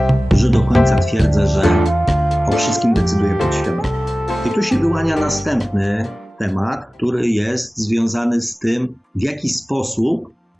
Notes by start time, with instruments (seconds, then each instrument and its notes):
Already playing: fingered electric bass C2
0.09 mid tom
0.31 fingered electric bass C2, kick, mid tom
0.53 mid tom
0.75 fingered electric bass C2, upright piano G4 C5 E5, floor tom
0.98 upright piano C5 E5, floor tom
1.19 fingered electric bass D2, trombone D4, kick, closed hi-hat
1.63 fingered electric bass E2, clean electric guitar A3 D4 F4 A4, upright piano F4 A4 D5, closed hi-hat
1.86 trombone F4, closed hi-hat
2.08 fingered electric bass D2, kick, cross-stick, closed hi-hat
2.31 closed hi-hat
2.51 clean electric guitar A3 D4 F4 A4, upright piano F4 A4 D5, closed hi-hat
2.75 upright piano A4 D5
2.95 fingered electric bass F2, trombone G4, kick, closed hi-hat
3.39 fingered electric bass D2, clean electric guitar A3 C4 F4 A4, upright piano F4 A4 C5, closed hi-hat
3.64 closed hi-hat
3.81 fingered electric bass C2, trombone A4, kick, cross-stick, closed hi-hat
4.07 closed hi-hat
4.28 clean electric guitar A3 C4 F4 A4, upright piano F4 A4 C5, open hi-hat
4.51 upright piano A4 C5, closed hi-hat
4.71 fingered electric bass G1, trombone G4, closed hi-hat
5.16 fingered electric bass G1, clean electric guitar G3 A#3 D4 G4, upright piano G4 A#4 D5, closed hi-hat
5.38 closed hi-hat
5.59 fingered electric bass G1, trombone F4, cross-stick, closed hi-hat
5.84 closed hi-hat
6.04 clean electric guitar G3 A#3 D4 G4, upright piano G4 A#4 D5, closed hi-hat
6.27 upright piano A#4 D5
6.48 trombone E4, closed hi-hat
6.73 fingered electric bass C2
6.93 fingered electric bass D2, clean electric guitar G3 C4 E4 G4, upright piano G4 C5 E5, closed hi-hat
7.16 closed hi-hat
7.37 fingered electric bass D2, cross-stick, closed hi-hat
7.61 closed hi-hat
7.81 fingered electric bass A#1, clean electric guitar G3 C4 E4 G4, upright piano G4 C5 E5, open hi-hat
8.04 upright piano C5 E5, closed hi-hat